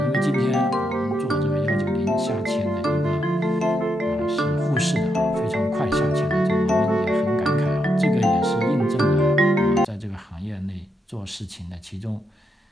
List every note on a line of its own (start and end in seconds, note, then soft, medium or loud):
0.00 0.21 D5 medium
0.15 0.40 G3 medium
0.15 0.40 F4 medium
0.15 0.28 G4 medium
0.34 0.59 A#3 medium
0.34 0.48 G4 medium
0.34 0.59 G4 medium
0.53 0.78 C4 medium
0.53 0.67 G4 medium
0.53 0.79 F5 medium
0.53 0.78 G5 medium
0.72 0.86 G4 medium
0.72 0.98 A#4 medium
0.72 0.98 C6 medium
0.92 1.17 A#3 medium
0.92 1.06 G4 medium
0.92 1.17 C5 medium
1.11 1.36 G4 medium
1.11 1.25 G4 medium
1.30 1.55 D3 medium
1.30 1.55 D4 medium
1.30 1.44 G4 soft
1.30 1.56 G4 medium
1.30 1.55 D6 medium
1.50 1.63 G4 soft
1.50 1.75 D5 medium
1.68 1.94 G3 medium
1.68 1.94 F4 medium
1.68 1.82 G4 soft
1.88 2.13 A#3 medium
1.88 2.13 G4 medium
2.07 2.32 C4 medium
2.07 2.21 F4 soft
2.07 2.32 E5 medium
2.07 2.32 A5 medium
2.26 2.40 F4 soft
2.26 2.52 A4 medium
2.45 2.71 A3 medium
2.45 2.59 F4 medium
2.45 2.71 D5 medium
2.64 2.78 F4 medium
2.64 2.90 F4 medium
2.84 3.09 D3 medium
2.84 3.09 D4 medium
2.84 2.97 F4 medium
2.84 3.10 A4 medium
2.84 3.09 D6 medium
3.03 3.17 F4 medium
3.03 3.29 E5 medium
3.22 3.48 F3 medium
3.22 3.48 E4 medium
3.22 3.36 F4 medium
3.42 3.67 A3 medium
3.42 3.56 F4 medium
3.42 3.67 A4 medium
3.61 3.86 C4 medium
3.61 3.74 F4 medium
3.61 3.86 E5 medium
3.61 3.86 A5 medium
3.80 3.94 F4 medium
3.80 4.05 A4 medium
4.00 4.25 A3 medium
4.00 4.13 F4 medium
4.00 4.25 D5 medium
4.19 4.44 F4 medium
4.19 4.33 F4 medium
4.38 4.63 D3 medium
4.38 4.63 D4 medium
4.38 4.52 F4 soft
4.38 4.63 A4 medium
4.38 4.63 D6 medium
4.58 4.72 F4 soft
4.58 4.83 E5 medium
4.77 5.02 F3 medium
4.77 5.02 E4 medium
4.77 4.91 F4 soft
4.96 5.21 A3 medium
4.96 5.21 A4 medium
5.15 5.40 C4 medium
5.15 5.29 F#4 soft
5.15 5.40 E5 medium
5.15 5.40 A5 medium
5.34 5.48 F#4 soft
5.34 5.59 A4 medium
5.53 5.78 A3 medium
5.53 5.67 F#4 medium
5.53 5.78 D5 medium
5.73 5.86 F#4 medium
5.73 5.98 F#4 medium
5.92 6.17 D3 medium
5.92 6.17 D4 medium
5.92 6.06 F#4 medium
5.92 6.17 A4 medium
5.92 6.17 D6 medium
6.11 6.25 F#4 medium
6.11 6.36 E5 medium
6.30 6.56 F#3 medium
6.30 6.55 E4 medium
6.30 6.44 F#4 medium
6.50 6.75 A3 medium
6.50 6.63 F#4 medium
6.50 6.75 A4 medium
6.69 6.94 C4 medium
6.69 6.83 F#4 medium
6.69 6.94 E5 medium
6.69 6.94 A5 medium
6.88 7.02 F#4 medium
6.88 7.13 A4 medium
7.07 7.32 A3 medium
7.07 7.21 F#4 medium
7.07 7.32 D5 medium
7.26 7.51 F#4 medium
7.26 7.40 F#4 medium
7.46 7.71 D3 medium
7.46 7.71 D4 medium
7.46 7.59 F#4 medium
7.46 7.71 A4 medium
7.46 7.71 D6 medium
7.65 7.79 F#4 medium
7.65 7.90 E5 medium
7.84 8.09 F#3 medium
7.84 8.09 E4 medium
7.84 7.98 F#4 soft
8.03 8.29 A3 medium
8.03 8.28 A4 medium
8.22 8.48 C4 medium
8.22 8.37 F4 soft
8.22 8.48 F5 medium
8.22 8.48 G5 loud
8.42 8.56 F4 medium
8.42 8.67 A#4 medium
8.61 8.86 A#3 medium
8.61 8.75 F4 medium
8.61 8.86 C5 medium
8.80 8.94 F4 medium
8.80 9.05 G4 medium
8.99 9.25 D3 medium
8.99 9.24 D4 medium
8.99 9.13 F4 medium
8.99 9.24 G4 medium
8.99 9.25 D6 medium
9.19 9.32 F4 medium
9.19 9.44 D5 medium
9.38 9.63 G3 loud
9.38 9.51 F4 medium
9.38 9.63 F4 medium
9.57 9.82 A#3 medium
9.57 9.70 F4 medium
9.57 9.82 G4 medium
9.76 9.85 C4 medium
9.76 9.85 F4 medium
9.76 9.85 F5 medium
9.76 9.85 G5 medium